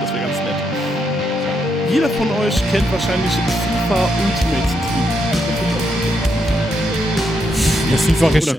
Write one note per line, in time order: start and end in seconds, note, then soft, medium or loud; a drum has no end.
0.00 0.25 G2 medium
0.00 0.27 G3 medium
0.00 0.28 G3 medium
0.00 0.28 A#3 medium
0.00 0.29 D4 medium
0.00 2.53 G4 medium
0.00 0.26 F5 loud
0.00 2.53 F5 medium
0.00 2.53 G5 medium
0.04 0.27 D3 medium
0.24 0.70 G2 medium
0.24 0.72 D3 medium
0.24 0.51 G3 medium
0.24 0.73 D5 loud
0.29 0.50 A#3 medium
0.29 0.48 D4 medium
0.49 0.72 D3 medium
0.49 0.72 G3 medium
0.49 0.74 A#3 medium
0.49 0.75 D4 medium
0.71 1.18 G2 medium
0.71 1.18 D3 medium
0.71 0.97 G3 medium
0.71 0.97 A#3 medium
0.71 0.95 D4 loud
0.71 1.63 C5 loud
0.95 1.18 D3 medium
0.95 1.19 G3 medium
0.95 1.21 A#3 medium
0.95 1.22 D4 medium
1.18 2.09 G2 medium
1.18 1.65 D3 medium
1.18 1.44 G3 medium
1.18 1.43 A#3 medium
1.22 1.42 D4 medium
1.42 2.12 G3 soft
1.42 2.13 A#3 medium
1.42 2.14 D4 medium
1.63 2.33 A#4 loud
1.87 2.10 D3 medium
1.87 2.12 G3 medium
2.11 2.56 G2 medium
2.11 2.57 D3 medium
2.11 2.36 G3 medium
2.11 2.35 A#3 medium
2.11 2.33 D4 medium
2.32 2.60 D4 medium
2.32 2.55 C5 medium
2.36 2.56 D3 medium
2.36 2.57 G3 medium
2.36 2.60 A#3 medium
2.54 2.94 A#1 medium
2.54 3.94 A#2 medium
2.54 2.78 D5 loud
2.54 kick loud
2.54 crash medium
2.58 3.02 D3 medium
2.58 2.83 F3 medium
2.58 2.81 A#3 medium
2.58 2.80 D4 medium
2.58 6.23 A#4 medium
2.58 4.41 A5 medium
2.58 6.24 D6 medium
2.77 3.06 D4 medium
2.77 3.22 F5 loud
2.77 kick medium
2.77 crash medium
2.82 3.04 F3 medium
2.82 3.05 A#3 medium
3.02 3.22 A#1 medium
3.02 3.94 A#2 medium
3.02 3.50 D3 medium
3.02 3.29 F3 medium
3.02 3.27 A#3 medium
3.02 crash medium
3.06 3.25 D4 medium
3.23 3.45 A#1 medium
3.23 3.97 D4 medium
3.23 3.48 G5 medium
3.23 crash medium
3.28 3.95 F3 medium
3.28 3.96 A#3 medium
3.46 3.68 A#1 medium
3.46 3.91 F5 loud
3.46 snare loud
3.46 crash medium
3.72 3.92 A#1 medium
3.72 3.95 F3 medium
3.72 3.96 A#3 medium
3.72 crash medium
3.91 4.39 A#2 medium
3.91 4.35 F5 loud
3.96 4.33 A#1 medium
3.96 4.40 D3 medium
3.96 4.20 F3 medium
3.96 4.18 A#3 loud
3.96 4.16 D4 medium
3.96 crash medium
4.17 4.41 F3 medium
4.17 4.42 A#3 medium
4.17 4.42 D4 medium
4.17 crash medium
4.36 4.64 F5 loud
4.36 8.39 G5 medium
4.40 4.60 A#1 medium
4.40 4.87 A#2 medium
4.40 4.85 D3 medium
4.40 4.66 F3 medium
4.40 4.65 A#3 medium
4.40 4.63 D4 medium
4.40 kick loud
4.40 crash medium
4.62 4.83 F2 medium
4.62 4.88 A#3 medium
4.62 4.88 D4 medium
4.62 5.09 G5 loud
4.62 kick medium
4.62 crash medium
4.67 4.86 F3 medium
4.86 5.26 A#1 medium
4.86 5.77 A#2 loud
4.86 5.33 D3 medium
4.86 5.12 F3 medium
4.86 5.10 A#3 medium
4.86 5.08 D4 medium
4.86 crash medium
5.07 5.81 D4 medium
5.07 5.32 F5 medium
5.07 crash medium
5.12 5.79 F3 medium
5.12 5.80 A#3 medium
5.31 5.53 D2 medium
5.31 5.77 D5 loud
5.31 snare loud
5.31 crash medium
5.55 5.76 A#1 medium
5.55 5.79 F3 medium
5.55 5.81 A#3 medium
5.55 crash medium
5.69 snare soft
5.75 6.24 A#2 medium
5.75 6.12 A#4 medium
5.75 crash medium
5.80 5.99 A#1 medium
5.80 6.25 D3 medium
5.80 6.03 F3 medium
5.80 6.02 A#3 medium
5.80 6.01 D4 medium
6.02 6.21 A#1 medium
6.02 6.25 F3 medium
6.02 6.25 A#3 medium
6.02 6.24 D4 medium
6.02 crash medium
6.22 6.63 A1 medium
6.22 7.62 A2 medium
6.22 6.69 E3 medium
6.22 6.69 D5 loud
6.22 8.39 C6 medium
6.22 kick loud
6.22 crash medium
6.26 6.50 A3 medium
6.26 6.49 C4 medium
6.26 6.46 E4 loud
6.26 8.39 A4 medium
6.47 6.71 E3 medium
6.47 6.71 A3 medium
6.47 6.72 C4 medium
6.47 6.72 E4 medium
6.47 kick medium
6.47 crash medium
6.68 7.62 A2 medium
6.68 7.17 E3 medium
6.68 6.97 A3 medium
6.68 6.93 C5 medium
6.68 crash medium
6.72 6.91 A1 medium
6.72 6.95 C4 medium
6.72 6.93 E4 medium
6.91 7.64 E4 medium
6.91 7.16 A4 medium
6.91 crash medium
6.95 7.14 A1 medium
6.95 7.63 A3 medium
6.95 7.64 C4 medium
7.14 8.39 G4 medium
7.14 snare loud
7.14 crash medium
7.18 7.37 A1 medium
7.40 7.60 A1 medium
7.40 7.64 E3 medium
7.40 7.65 A3 medium
7.40 crash soft
7.62 8.02 A1 medium
7.62 8.08 A2 medium
7.62 8.09 E3 medium
7.62 7.88 A3 medium
7.62 7.86 C4 medium
7.62 7.84 E4 loud
7.62 crash medium
7.85 8.09 E3 medium
7.85 8.10 A3 medium
7.85 8.11 C4 medium
7.85 8.11 E4 medium
7.85 crash medium
8.09 8.28 A1 medium
8.09 8.39 A2 medium
8.09 8.39 E3 medium
8.09 8.34 A3 medium
8.09 8.33 C4 medium
8.09 8.31 E4 medium
8.09 kick loud
8.09 crash medium
8.32 8.39 D#2 medium
8.32 8.39 E3 medium
8.32 8.39 A3 medium
8.32 8.39 C4 medium
8.32 8.39 E4 medium
8.32 kick medium
8.32 crash medium